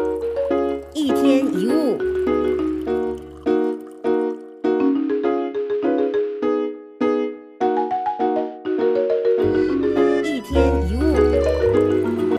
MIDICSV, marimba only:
0, 0, Header, 1, 2, 480
1, 0, Start_track
1, 0, Key_signature, -6, "minor"
1, 0, Tempo, 295567
1, 344, Time_signature, 4, 2, 24, 8
1, 20086, End_track
2, 0, Start_track
2, 0, Title_t, "Marimba"
2, 0, Program_c, 0, 12
2, 0, Note_on_c, 0, 70, 66
2, 339, Note_off_c, 0, 70, 0
2, 358, Note_on_c, 0, 70, 73
2, 585, Note_off_c, 0, 70, 0
2, 592, Note_on_c, 0, 73, 98
2, 1521, Note_off_c, 0, 73, 0
2, 2030, Note_on_c, 0, 61, 94
2, 2262, Note_off_c, 0, 61, 0
2, 2303, Note_on_c, 0, 63, 84
2, 2518, Note_off_c, 0, 63, 0
2, 2522, Note_on_c, 0, 66, 86
2, 2748, Note_off_c, 0, 66, 0
2, 2761, Note_on_c, 0, 68, 106
2, 3221, Note_off_c, 0, 68, 0
2, 3248, Note_on_c, 0, 66, 90
2, 3471, Note_off_c, 0, 66, 0
2, 3497, Note_on_c, 0, 66, 85
2, 3716, Note_off_c, 0, 66, 0
2, 3744, Note_on_c, 0, 63, 72
2, 3960, Note_off_c, 0, 63, 0
2, 3972, Note_on_c, 0, 66, 82
2, 4194, Note_off_c, 0, 66, 0
2, 4210, Note_on_c, 0, 63, 95
2, 5598, Note_off_c, 0, 63, 0
2, 7798, Note_on_c, 0, 61, 108
2, 8028, Note_off_c, 0, 61, 0
2, 8046, Note_on_c, 0, 63, 76
2, 8272, Note_off_c, 0, 63, 0
2, 8276, Note_on_c, 0, 68, 91
2, 8484, Note_off_c, 0, 68, 0
2, 8503, Note_on_c, 0, 68, 89
2, 8973, Note_off_c, 0, 68, 0
2, 9007, Note_on_c, 0, 68, 83
2, 9232, Note_off_c, 0, 68, 0
2, 9253, Note_on_c, 0, 68, 91
2, 9462, Note_on_c, 0, 63, 73
2, 9475, Note_off_c, 0, 68, 0
2, 9700, Note_off_c, 0, 63, 0
2, 9719, Note_on_c, 0, 68, 91
2, 9948, Note_off_c, 0, 68, 0
2, 9968, Note_on_c, 0, 68, 106
2, 11357, Note_off_c, 0, 68, 0
2, 12362, Note_on_c, 0, 78, 100
2, 12589, Note_off_c, 0, 78, 0
2, 12614, Note_on_c, 0, 80, 90
2, 12835, Note_off_c, 0, 80, 0
2, 12842, Note_on_c, 0, 78, 101
2, 13069, Note_off_c, 0, 78, 0
2, 13088, Note_on_c, 0, 80, 96
2, 13312, Note_off_c, 0, 80, 0
2, 13319, Note_on_c, 0, 78, 84
2, 13548, Note_off_c, 0, 78, 0
2, 13577, Note_on_c, 0, 75, 98
2, 13797, Note_off_c, 0, 75, 0
2, 14048, Note_on_c, 0, 63, 68
2, 14063, Note_on_c, 0, 66, 83
2, 14152, Note_off_c, 0, 63, 0
2, 14164, Note_off_c, 0, 66, 0
2, 14302, Note_on_c, 0, 66, 75
2, 14312, Note_on_c, 0, 70, 89
2, 14403, Note_off_c, 0, 66, 0
2, 14410, Note_off_c, 0, 70, 0
2, 14541, Note_on_c, 0, 70, 65
2, 14542, Note_on_c, 0, 73, 88
2, 14749, Note_off_c, 0, 70, 0
2, 14772, Note_off_c, 0, 73, 0
2, 14773, Note_on_c, 0, 70, 73
2, 14776, Note_on_c, 0, 75, 101
2, 14985, Note_off_c, 0, 70, 0
2, 15009, Note_off_c, 0, 75, 0
2, 15018, Note_on_c, 0, 70, 94
2, 15024, Note_on_c, 0, 66, 75
2, 15228, Note_off_c, 0, 70, 0
2, 15231, Note_off_c, 0, 66, 0
2, 15267, Note_on_c, 0, 68, 78
2, 15270, Note_on_c, 0, 63, 69
2, 15472, Note_off_c, 0, 68, 0
2, 15474, Note_off_c, 0, 63, 0
2, 15505, Note_on_c, 0, 66, 84
2, 15512, Note_on_c, 0, 63, 72
2, 15715, Note_off_c, 0, 63, 0
2, 15730, Note_on_c, 0, 65, 83
2, 15733, Note_off_c, 0, 66, 0
2, 15747, Note_on_c, 0, 61, 74
2, 15943, Note_off_c, 0, 65, 0
2, 15952, Note_off_c, 0, 61, 0
2, 15962, Note_on_c, 0, 68, 89
2, 15973, Note_on_c, 0, 65, 67
2, 16067, Note_off_c, 0, 68, 0
2, 16075, Note_off_c, 0, 65, 0
2, 16205, Note_on_c, 0, 68, 80
2, 16219, Note_on_c, 0, 65, 65
2, 16643, Note_off_c, 0, 68, 0
2, 16650, Note_off_c, 0, 65, 0
2, 17874, Note_on_c, 0, 63, 72
2, 17881, Note_on_c, 0, 66, 86
2, 18093, Note_off_c, 0, 63, 0
2, 18097, Note_off_c, 0, 66, 0
2, 18138, Note_on_c, 0, 63, 75
2, 18147, Note_on_c, 0, 68, 95
2, 18346, Note_off_c, 0, 63, 0
2, 18350, Note_off_c, 0, 68, 0
2, 18393, Note_on_c, 0, 70, 68
2, 18402, Note_on_c, 0, 73, 97
2, 18593, Note_off_c, 0, 70, 0
2, 18598, Note_off_c, 0, 73, 0
2, 18603, Note_on_c, 0, 71, 84
2, 18615, Note_on_c, 0, 75, 112
2, 18817, Note_off_c, 0, 71, 0
2, 18842, Note_on_c, 0, 66, 82
2, 18846, Note_off_c, 0, 75, 0
2, 18868, Note_on_c, 0, 70, 100
2, 19055, Note_on_c, 0, 63, 62
2, 19056, Note_off_c, 0, 66, 0
2, 19070, Note_off_c, 0, 70, 0
2, 19080, Note_on_c, 0, 68, 85
2, 19165, Note_off_c, 0, 63, 0
2, 19184, Note_off_c, 0, 68, 0
2, 19315, Note_on_c, 0, 63, 63
2, 19332, Note_on_c, 0, 66, 90
2, 19420, Note_off_c, 0, 63, 0
2, 19433, Note_off_c, 0, 66, 0
2, 19560, Note_on_c, 0, 58, 69
2, 19580, Note_on_c, 0, 65, 81
2, 19774, Note_off_c, 0, 58, 0
2, 19785, Note_off_c, 0, 65, 0
2, 19791, Note_on_c, 0, 63, 67
2, 19802, Note_on_c, 0, 66, 82
2, 20009, Note_off_c, 0, 63, 0
2, 20015, Note_off_c, 0, 66, 0
2, 20086, End_track
0, 0, End_of_file